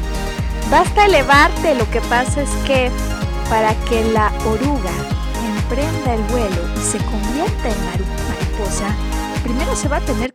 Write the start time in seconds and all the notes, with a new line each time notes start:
Already playing: D#3 G3 A#3 D#4 G4 A#4
0.03 G3 A#3 D#4 G4 A#4 A#5, closed hi-hat
0.14 D#1 G3 A#3 D#4 G4, open hi-hat, ride
0.26 G3 A#3 D#4 G4 A#4 A#5, closed hi-hat
0.38 D#1 G3 A#3 D#4 G4 A#4 A#5, kick, closed hi-hat
0.50 closed hi-hat
0.62 D#1 G3 A#3 D#4 G4 A#4 A#5, open hi-hat, ride
0.74 closed hi-hat
0.85 D#1, kick, clap, closed hi-hat
0.97 G3 A#3 D#4 G4 A#4 A#5, closed hi-hat
1.09 D#1, open hi-hat, ride
1.21 G3 A#3 D#4 G4 C#5 C#6, closed hi-hat
1.32 G#1 G#2 G#3 C4 D#4 G#4 C5 C6, kick, closed hi-hat
1.45 closed hi-hat
1.56 G#1 G#3 C4 D#4 G#4 A#4 A#5, open hi-hat, ride
1.68 closed hi-hat
1.80 G#1, kick, clap, closed hi-hat
1.92 G#3 C4 D#4 G#4 C5 C6, closed hi-hat
2.02 G#1 G#2 G#3 C4 D#4 G#4, open hi-hat, ride
2.15 G#3 C4 D#4 G#4 C5 C6, closed hi-hat
2.27 G#1 G#3 C4 D#4 G#4 C5 C6, kick, closed hi-hat
2.39 closed hi-hat
2.51 G#1 G#3 C4 D#4 G#4 C5 C6, open hi-hat, ride
2.63 closed hi-hat
2.74 G#1, kick, clap, closed hi-hat
2.86 G#3 C4 D#4 G#4 C5 C6, closed hi-hat
2.98 G#1, open hi-hat, ride
3.10 G#3 C4 D#4 G#4 F5 F6, closed hi-hat
3.21 C#2 C#3 G#3 C#4 F4 G#4 C#5 C#6, kick, closed hi-hat
3.34 closed hi-hat
3.45 C#2 G#3 C#4 F4 G#4 A#4 A#5, open hi-hat, ride
3.57 closed hi-hat
3.69 C#2, kick, clap, closed hi-hat
3.81 G#3 C#4 F4 G#4 C#5 C#6, closed hi-hat
3.91 C#2 C#3 G#3 C#4 F4 G#4, open hi-hat, ride
4.04 G#3 C#4 F4 G#4 C#5 C#6, closed hi-hat
4.16 C#2 G#3 C#4 F4 G#4 C#5 C#6, kick, closed hi-hat
4.28 closed hi-hat
4.40 C#2 G#3 C#4 F4 G#4 C#5 C#6, open hi-hat, ride
4.52 closed hi-hat
4.63 C#2, kick, clap, closed hi-hat
4.75 G#3 C#4 F4 G#4 C#5 C#6, closed hi-hat
4.87 C#2, open hi-hat, ride
4.99 G#3 C#4 F4 G#4 F5 F6, closed hi-hat
5.10 G#1 G#2 G#3 C4 D#4 G#4 C5 C6, kick, closed hi-hat
5.23 closed hi-hat
5.34 G#1 G#3 C4 D#4 G#4 A#4 A#5, open hi-hat, ride
5.46 closed hi-hat
5.58 G#1, kick, clap, closed hi-hat
5.70 G#3 C4 D#4 G#4 C5 C6, closed hi-hat
5.80 G#1 G#2 G#3 C4 D#4 G#4, open hi-hat, ride
5.93 G#3 C4 D#4 G#4 C5 C6, closed hi-hat
6.05 G#1 G#3 C4 D#4 G#4 C5 C6, kick, closed hi-hat
6.17 closed hi-hat
6.29 G#1 G#3 C4 D#4 G#4 D#5 D#6, open hi-hat, ride
6.41 G#3 C4 D#4 G#4 D#5 D#6, closed hi-hat
6.52 G#1 G#2 G#3 C4 D#4 G#4 F5 F6, kick, clap, closed hi-hat
6.64 closed hi-hat
6.76 G#2 G#3 C4 D#4 G#4 D#5 D#6, open hi-hat, ride
6.98 D#1 D#3 G3 A#3 D#4 G4 A#4 A#5, kick, closed hi-hat
7.12 closed hi-hat
7.23 D#1 G3 A#3 D#4 G4 A#4 A#5, open hi-hat, ride
7.35 closed hi-hat
7.47 D#1, kick, clap, closed hi-hat
7.59 G3 A#3 D#4 G4 A#4 A#5, closed hi-hat
7.69 D#1 G3 A#3 D#4 G4, open hi-hat, ride
7.82 G3 A#3 D#4 G4 A#4 A#5, closed hi-hat
7.94 D#1 G3 A#3 D#4 G4 A#4 A#5, kick, closed hi-hat
8.06 closed hi-hat
8.18 D#1 G3 A#3 D#4 G4 A#4 A#5, open hi-hat, ride
8.30 closed hi-hat
8.41 D#1, kick, clap, closed hi-hat
8.53 G3 A#3 D#4 G4 A#4 A#5, closed hi-hat
8.65 D#1, open hi-hat, ride
8.77 G3 A#3 D#4 G4 C#5 C#6, closed hi-hat
8.87 G#1 G#2 G#3 C4 D#4 G#4 C5 C6, kick, closed hi-hat
9.01 closed hi-hat
9.12 G#1 G#3 C4 D#4 G#4 A#4 A#5, open hi-hat, ride
9.24 closed hi-hat
9.36 G#1, kick, clap, closed hi-hat
9.48 G#3 C4 D#4 G#4 C5 C6, closed hi-hat
9.58 G#1 G#2 G#3 C4 D#4 G#4, open hi-hat, ride
9.71 G#3 C4 D#4 G#4 C5 C6, closed hi-hat
9.83 G#1 G#3 C4 D#4 G#4 C5 C6, kick, closed hi-hat
9.95 closed hi-hat
10.07 G#1 G#3 C4 D#4 G#4 C5 C6, open hi-hat, ride
10.19 closed hi-hat